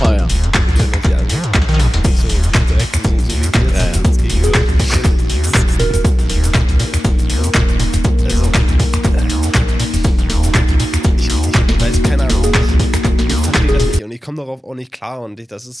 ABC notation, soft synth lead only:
X:1
M:4/4
L:1/16
Q:"Swing 16ths" 1/4=120
K:Ebm
V:1 name="Soft synth lead"
z16 | z16 | z3 A A z8 z B B | z16 |
z16 | z16 | z3 A A z8 A A z |]